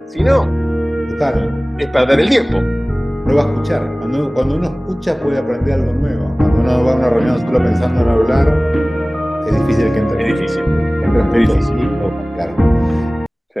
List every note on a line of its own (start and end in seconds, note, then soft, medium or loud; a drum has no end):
0.00 0.13 A#3 medium
0.00 0.18 A#3 soft
0.00 0.13 D#4 medium
0.00 0.19 D#4 soft
0.00 0.14 G#4 medium
0.00 0.19 G#4 soft
0.00 0.14 C#5 medium
0.18 1.31 D#2 medium
0.18 1.30 A#2 soft
0.18 0.57 D#3 medium
0.18 1.65 A#3 medium
0.18 0.58 A#3 medium
0.18 1.65 D#4 medium
0.18 0.57 D#4 medium
0.18 1.65 F#4 medium
0.18 0.55 F#4 medium
0.18 1.66 A#4 medium
0.18 1.70 A#4 medium
0.56 0.95 A#3 soft
0.56 0.96 D#4 soft
0.56 0.95 F#4 soft
0.95 1.34 D#3 soft
0.95 1.34 A#3 soft
0.95 1.34 D#4 soft
0.95 1.33 F#4 soft
1.34 2.11 C#2 medium
1.34 2.49 A#3 soft
1.34 2.50 D#4 soft
1.34 2.49 F#4 soft
1.75 2.47 F#4 medium
2.10 2.47 D#2 medium
2.10 3.20 A#3 medium
2.10 3.20 D#4 medium
2.10 2.18 F4 soft
2.10 3.21 G#4 medium
2.18 3.24 F#4 medium
2.48 2.85 A#1 medium
2.48 2.87 D#3 soft
2.48 2.88 A#3 soft
2.48 2.88 D#4 medium
2.48 2.86 F#4 medium
2.48 2.91 A#4 medium
2.87 3.24 F#1 medium
2.87 3.25 A#3 soft
2.87 3.26 D#4 soft
2.87 3.26 F#4 soft
2.87 5.62 G#4 medium
3.25 4.38 G#1 medium
3.25 4.38 G#2 soft
3.25 4.38 D#3 soft
3.25 3.64 G#3 medium
3.25 4.73 A#3 medium
3.25 3.65 A#3 medium
3.25 4.74 D#4 soft
3.25 3.64 D#4 medium
3.25 4.74 G#4 medium
3.25 3.62 G#4 medium
3.25 4.74 A#4 medium
3.63 4.02 A#3 soft
3.63 4.03 D#4 soft
3.63 4.03 G#4 soft
4.02 4.42 G#3 soft
4.02 4.43 A#3 medium
4.02 4.42 D#4 medium
4.02 4.40 G#4 medium
4.42 5.21 F#1 medium
4.42 5.62 A#3 soft
4.42 5.62 D#4 soft
4.42 5.61 G#4 soft
5.20 5.58 G#1 medium
5.20 6.34 A#3 medium
5.20 6.34 D#4 medium
5.20 6.34 G#4 medium
5.20 6.35 C#5 medium
5.61 5.98 F1 medium
5.61 6.01 G#3 medium
5.61 6.01 A#3 soft
5.61 6.01 D#4 medium
5.61 5.99 G#4 medium
6.00 6.37 C#2 medium
6.00 6.40 A#3 soft
6.00 6.41 D#4 soft
6.00 6.40 G#4 soft
6.39 7.34 D#2 loud
6.39 7.54 A#2 medium
6.39 7.88 D#3 medium
6.39 6.79 D#3 medium
6.39 6.80 F3 medium
6.39 7.89 A#3 medium
6.39 6.80 A#3 medium
6.39 7.89 D#4 medium
6.39 8.31 D#4 medium
6.39 6.79 D#4 loud
6.39 6.78 F4 medium
6.39 6.47 G#4 medium
6.39 8.31 F5 medium
6.39 7.89 F5 medium
6.39 kick loud
6.39 crash medium
6.39 ride medium
6.47 7.92 A#4 medium
6.79 7.19 A#3 soft
6.79 7.19 D#4 medium
6.79 7.18 F4 medium
6.79 ride medium
7.18 7.58 D#3 medium
7.18 7.58 F3 medium
7.18 7.58 A#3 medium
7.18 7.58 D#4 loud
7.18 7.59 F4 loud
7.18 snare loud
7.18 ride medium
7.58 8.31 F2 medium
7.58 7.97 D#4 soft
7.58 8.00 F#4 medium
7.58 ride medium
7.96 9.43 F3 medium
7.96 8.35 F3 medium
7.96 9.43 A#3 medium
7.96 8.36 A#3 soft
7.96 9.43 D#4 medium
7.96 8.35 D#4 medium
7.96 9.44 F4 medium
7.96 8.34 F4 medium
7.96 8.39 G#4 medium
7.96 9.44 A#4 medium
7.96 kick medium
7.96 ride medium
8.34 9.47 D#2 loud
8.34 8.74 A#3 soft
8.34 9.49 D#4 medium
8.34 8.75 D#4 medium
8.34 8.74 F4 medium
8.34 9.14 A#4 loud
8.34 9.49 D#5 medium
8.34 kick medium
8.34 ride soft
8.55 ride soft
8.74 9.50 D#3 medium
8.74 9.51 F3 medium
8.74 9.52 A#3 medium
8.74 9.52 D#4 medium
8.74 9.52 F4 medium
8.74 snare loud
8.74 ride medium
9.13 9.49 D#5 loud
9.13 ride medium
9.32 ride medium
9.51 10.44 C#2 loud
9.51 10.63 G#2 medium
9.51 9.89 C#3 medium
9.51 9.90 F3 medium
9.51 10.97 G#3 medium
9.51 9.90 G#3 medium
9.51 10.97 C#4 medium
9.51 10.98 D#4 medium
9.51 9.90 D#4 medium
9.51 12.54 F4 medium
9.51 10.98 F4 medium
9.51 9.88 F4 medium
9.51 10.98 G#4 medium
9.51 10.25 C#5 loud
9.51 12.54 F5 medium
9.51 ride medium
9.89 10.27 G#3 soft
9.89 10.28 D#4 soft
9.89 10.28 F4 medium
9.89 ride medium
10.28 10.66 C#3 medium
10.28 10.67 F3 medium
10.28 10.67 G#3 medium
10.28 10.67 D#4 medium
10.28 10.65 F4 medium
10.28 11.09 A#4 loud
10.28 snare medium
10.28 ride medium
10.66 11.39 D#2 medium
10.66 11.05 G#3 soft
10.66 11.06 D#4 soft
10.66 11.05 F4 medium
10.66 ride medium
11.04 11.43 F3 medium
11.04 12.51 G#3 medium
11.04 11.44 G#3 medium
11.04 12.51 C#4 medium
11.04 12.51 D#4 medium
11.04 11.44 D#4 medium
11.04 12.51 F4 medium
11.04 11.42 F4 medium
11.04 12.51 G#4 medium
11.04 12.21 G#4 medium
11.04 kick medium
11.04 ride medium
11.42 12.55 C#2 medium
11.42 11.82 D#4 soft
11.42 11.82 F4 medium
11.42 kick medium
11.42 ride soft
11.47 11.82 G#3 soft
11.62 ride soft
11.82 12.59 C#3 medium
11.82 12.59 F3 medium
11.82 12.59 G#3 medium
11.82 12.60 D#4 medium
11.82 12.61 F4 medium
11.82 snare loud
11.82 ride medium
12.21 ride soft
12.40 ride soft
12.58 13.26 D#2 loud
12.58 13.26 A#2 medium
12.58 13.26 D#3 medium
12.58 12.97 D#3 loud
12.58 12.98 F3 medium
12.58 13.26 A#3 medium
12.58 12.98 A#3 medium
12.58 13.26 D#4 medium
12.58 12.98 D#4 medium
12.58 12.96 F4 loud
12.58 13.26 A#4 medium
12.58 13.26 A#4 loud
12.58 13.26 F5 medium
12.58 13.26 A#5 medium
12.58 kick loud
12.58 ride medium
12.97 13.26 A#3 medium
12.97 13.26 D#4 medium
12.97 13.26 F4 medium
12.97 ride medium